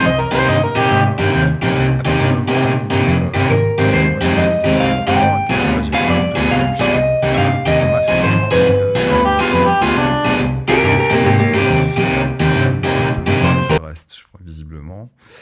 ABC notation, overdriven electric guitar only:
X:1
M:4/4
L:1/8
Q:"Swing" 1/4=139
K:Cm
V:1 name="Overdriven electric guitar"
z [C,B,EG] z [C,B,EG] z [C,B,EG] z [C,B,EG] | z [C,B,EG] z [C,B,EG] z [C,B,EG] z [C,B,EG] | z [A,CEG] z [A,CEG] z [A,CEG] z [A,CEG] | z [G,=B,FA] z [G,B,FA] z [G,B,FA] z [G,B,FA] |
z [C,B,EG] z [C,B,EG] z [F,CEA] z [F,CEA] | z [G,=B,FA] z [G,B,FA] z [G,B,FA] z [G,B,FA] | z [C,B,EG] z [C,B,EG] z [C,B,EG] z [C,B,EG] | z [C,B,EG] z [C,B,EG] z [C,B,EG] z [C,B,EG] |]